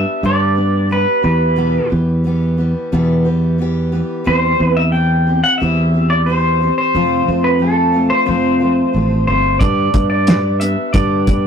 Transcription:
Already playing: G3 B3 D4 G4 E5
0.23 G2 D3 G3 B3 D4 G4 D5
0.55 G3 B3 D4 G4
0.89 G3 B3 D4 G4 B4
1.22 E2 E3 G3 B3 G4 B4
1.56 E2 B2 E3 G3 B3 G4
1.90 E2 E3 G3 B3 G4
2.24 E3 G3 B3 G4
2.57 E3 G3 B3 G4
2.92 E2 B2 E3 G3 B3 G4
3.25 E3 G3 B3 G4
3.58 E3 G3 B3 G4
3.92 E3 G3 B3 G4
4.24 E2 E3 G3 C4 G4 C5
4.59 E2 G3 C4 G4
4.65 B4
4.77 E5
4.92 E3 G3 C4 G4 G5
5.27 G3 C4 G4
5.44 F#5
5.58 E2 E3 G3 E5
5.62 C4 G4
5.94 G3 C4 G4
6.10 D5
6.26 E3 G3 C4 G4 C5
6.61 G3 C4 G4
6.78 C5
6.95 F2 C3 F3 A3 C4 F4
7.28 F2 F3 A3 C4 F4
7.44 B4
7.59 F3 A3 C4 F4 A4
7.93 F3 A3 C4 F4
8.10 C5
8.26 F2 C3 F3 A3 C4 F4 C5
8.60 F3 A3 C4 F4
8.93 A1 F3 A3 C4 F4
9.27 G1 F3 A3 C4 F4 C5
9.59 G2 D3 G3 B3 D4 G4 D5, kick, closed hi-hat
9.93 G2 G3 B3 D4 G4, kick, closed hi-hat
10.10 D5
10.27 G3 B3 D4 G4, snare, closed hi-hat
10.59 G3 B3 D4 G4 E5, closed hi-hat
10.93 G2 D3 G3 B3 D4 G4 D5, kick, closed hi-hat
11.27 G3 B3 D4 G4, kick, closed hi-hat

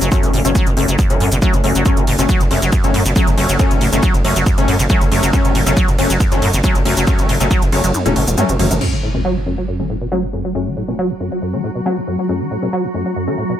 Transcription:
0.01 F#1 F#3, closed hi-hat, shaker
0.12 F#2 F#3 A3 C#4, kick, closed hi-hat, shaker
0.23 F#1 E3, closed hi-hat, shaker
0.33 F#1 A2, open hi-hat
0.45 F#1 B2 F#3 A3 C#4, closed hi-hat, shaker
0.55 F#3, kick, closed hi-hat, shaker
0.67 F#1 F#2, closed hi-hat, shaker
0.77 F#1 F#2 F#3 A3 C#4, open hi-hat
0.88 F#1 F#3, closed hi-hat, shaker
0.99 F#2, kick, closed hi-hat, shaker
1.10 F#1 E3 F#3 A3 C#4, closed hi-hat, shaker
1.20 F#2 A2, open hi-hat
1.32 F#1 B2, closed hi-hat, shaker
1.42 F#3 A3 C#4, kick, closed hi-hat, shaker
1.53 F#1 F#2, closed hi-hat, shaker
1.64 F#1 F#2 F#3 A3 C#4, open hi-hat
1.75 F#1 F#3, closed hi-hat, shaker
1.85 F#2 F#3 A3 C#4, kick, closed hi-hat, shaker
1.97 F#1 E3, closed hi-hat, shaker
2.07 F#1 A2, open hi-hat, ride
2.19 F#1 B2 F#3 A3 C#4, closed hi-hat, shaker
2.29 F#3, kick, closed hi-hat, shaker
2.40 F#1 F#2, closed hi-hat, shaker
2.51 F#1 F#2 F#3 A3 C#4, open hi-hat, ride
2.62 F#1 F#3, closed hi-hat, shaker
2.72 F#2, kick, closed hi-hat, shaker
2.84 F#1 E3 F#3 A3 C#4, closed hi-hat, shaker
2.94 F#2 A2, open hi-hat, ride
3.05 F#1 B2, closed hi-hat, shaker
3.16 F#3 A3 C#4, kick, closed hi-hat, shaker
3.27 F#1 F#2, closed hi-hat, shaker
3.38 F#1 F#2 F#3 A3 C#4, open hi-hat, ride
3.49 F#1 F#3, closed hi-hat, shaker
3.59 F#2 F#3 A3 C#4, kick, closed hi-hat, shaker
3.71 F#1 E3, closed hi-hat, shaker
3.81 F#1 A2, open hi-hat, ride
3.93 F#1 B2 F#3 A3 C#4, closed hi-hat, shaker
4.03 F#3, kick, closed hi-hat, shaker
4.14 F#1 F#2, closed hi-hat, shaker
4.25 F#1 F#2 F#3 A3 C#4, open hi-hat, ride
4.36 F#1 F#3, closed hi-hat, shaker
4.46 F#2, kick, closed hi-hat, shaker
4.58 F#1 E3 F#3 A3 C#4, closed hi-hat, shaker
4.68 F#2 A2, open hi-hat, ride
4.79 F#1 B2, closed hi-hat, shaker
4.90 F#3 A3 C#4, kick, closed hi-hat, shaker
5.01 F#1 F#2, closed hi-hat, shaker
5.12 F#1 F#2 F#3 A3 C#4, open hi-hat, ride
5.23 F#1 F#3, closed hi-hat, shaker
5.33 F#2 F#3 A3 C#4, kick, closed hi-hat, shaker
5.45 F#1 E3, closed hi-hat, shaker
5.55 F#1 A2, open hi-hat, ride
5.66 F#1 B2 F#3 A3 C#4, closed hi-hat, shaker
5.77 F#3, kick, closed hi-hat, shaker
5.88 F#1 F#2, closed hi-hat, shaker
5.99 F#1 F#2 F#3 A3 C#4, open hi-hat, ride
6.10 F#1 F#3, closed hi-hat, shaker
6.20 F#2, kick, closed hi-hat, shaker
6.32 F#1 E3 F#3 A3 C#4, closed hi-hat, shaker
6.42 F#2 A2, open hi-hat, ride
6.53 F#1 B2, closed hi-hat, shaker
6.64 F#3 A3 C#4, kick, closed hi-hat, shaker
6.75 F#1 F#2, closed hi-hat, shaker
6.85 F#1 F#2 F#3 A3 C#4, open hi-hat, ride
6.97 F#1 F#3, closed hi-hat, shaker
7.07 F#2 F#3 A3 C#4, kick, closed hi-hat, shaker
7.19 F#1 E3, closed hi-hat, shaker
7.29 F#1 A2, open hi-hat, ride
7.40 F#1 B2 F#3 A3 C#4, closed hi-hat, shaker
7.51 F#3, kick, closed hi-hat, shaker
7.62 F#1 F#2, closed hi-hat, shaker
7.72 F#1 F#2 F#3 A3 C#4, open hi-hat, ride
7.84 F#1 F#3, closed hi-hat, shaker
7.94 F#2, closed hi-hat, high tom, shaker
8.06 E1 E3 F#3 A3 C#4, closed hi-hat, high tom, shaker
8.16 F#1 A2, open hi-hat, ride
8.27 E1 B2, closed hi-hat, mid tom, shaker
8.38 G2 F#3 A3 C#4, closed hi-hat, mid tom, shaker
8.49 F#1 C3, closed hi-hat, shaker
8.59 F#1 F#2 F#3 A3 C#4, mid tom, open hi-hat, ride
8.71 F#1 F#2, closed hi-hat, mid tom, shaker
8.81 F#2 F#3 A3 C#4 F#4, crash, impact
8.93 E3
9.03 A2
9.14 B2 F#3 A3 C#4
9.25 F#3
9.36 F#2
9.46 F#2 F#3 A3 C#4
9.58 F#3
9.68 F#2
9.80 E3 F#3 A3 C#4
9.90 A2
10.01 B2
10.12 F#3 A3 C#4
10.23 F#2
10.33 F#2 F#3 A3 C#4
10.45 F#3
10.55 F#2 F#3 A3 C#4
10.67 E3
10.77 A2
10.88 B2 F#3 A3 C#4
10.99 F#3
11.10 F#2
11.20 F#2 F#3 A3 C#4
11.32 F#3
11.42 F#2
11.54 E3 F#3 A3 C#4
11.64 A2
11.75 B2
11.86 F#3 A3 C#4
11.97 F#2
12.07 F#2 F#3 A3 C#4
12.19 F#3
12.29 F#2 F#3 A3 C#4
12.41 E3
12.51 A2
12.62 B2 F#3 A3 C#4
12.73 F#3
12.84 F#2
12.94 F#2 F#3 A3 C#4
13.06 F#3
13.16 F#2
13.27 E3 F#3 A3 C#4
13.38 A2
13.49 B2

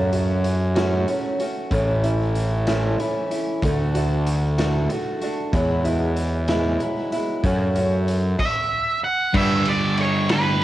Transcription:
Already playing: F#2 C#3 F#3 A3 C#4 F#4
0.12 F#3 A3 C#4 F#4, closed hi-hat
0.44 closed hi-hat
0.75 F#2 C#3 F#3 A3 C#4 F#4, snare, closed hi-hat
1.08 F#3 A3 C#4 F#4, closed hi-hat
1.40 F#3 A3 C#4 F#4, closed hi-hat
1.71 A1 A2 E3 A3 C#4 E4, kick, closed hi-hat
2.04 A3 C#4 E4, closed hi-hat
2.35 closed hi-hat
2.67 A2 E3 A3 C#4 E4, snare, closed hi-hat
2.99 E3 A3 C#4 E4, closed hi-hat
3.31 A3 C#4 E4, closed hi-hat
3.62 D2 D3 A3 D4 F#4, kick, closed hi-hat
3.94 A3 D4 F#4, closed hi-hat
4.26 closed hi-hat
4.58 D3 A3 D4 F#4, snare, closed hi-hat
4.90 D3 A3 D4 F#4, closed hi-hat
5.21 A3 D4 F#4, closed hi-hat
5.53 E2 B2 F#3 G#3 B3 E4, kick, closed hi-hat
5.84 F#3 G#3 B3 E4, closed hi-hat
6.16 closed hi-hat
6.48 E2 B2 F#3 G#3 B3 E4, snare, closed hi-hat
6.80 F#3 G#3 B3 E4, closed hi-hat
7.12 F#3 G#3 B3 E4, closed hi-hat
7.44 F#2 C#3 F#3 A3 C#4 F#4, kick, closed hi-hat
7.75 F#3 A3 C#4 F#4, closed hi-hat
8.08 closed hi-hat
8.39 E5, kick, crash
9.04 F#5
9.34 G2 D3 G3 E5, kick, crash
9.66 D5, ride
9.98 C#5, ride
10.29 D3 G3 B4, snare, ride
10.33 G2

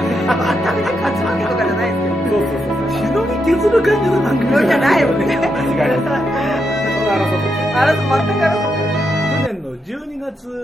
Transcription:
Already playing: F#2 E3 A3 C#4 E4 F#4
0.02 C#4
0.32 E4
0.62 C#4
0.92 E4
1.21 E4
1.51 F#4
1.81 C#4
2.10 E4
2.40 C#2 C#3 G#3 B3 C#4 E4
2.70 E4
2.99 C#4
3.29 E4
3.59 E4
3.89 G#4
4.18 C#4
4.48 E4
4.78 C#4
5.07 E4
5.37 C#4
5.67 E4
5.97 E4
6.27 G#4
6.56 C#4 E5
6.86 E4
7.15 G#2 D#3 G#3 B3 D#4 G#4 D#5
7.45 G#4
7.75 D#4
8.05 G#4
8.19 low woodblock
8.34 G#4 D#5
8.64 B4
8.94 D#4 E5
9.24 G#4

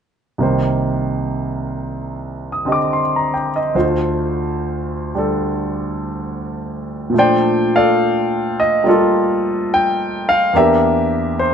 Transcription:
0.38 C2 C3 D#3 A#3
0.43 C5
2.52 D#6
2.65 D3 C4 G4 D#5
2.72 D6
2.93 C6
3.16 A#5
3.34 G5
3.56 D#5
3.75 D2 D3 A3 F4 C5
5.15 D3 G3 D4 A4
7.10 A#2 F3
7.14 A3 D4
7.18 C5 D5 G5
7.76 A4 D5 F5
8.60 D#5
8.84 G3 A#3 F4 D5
8.88 F4 A4
9.74 G5
10.29 F5
10.53 E2 E3 A#3 G4 A#4 E5
10.58 D4
11.39 C5

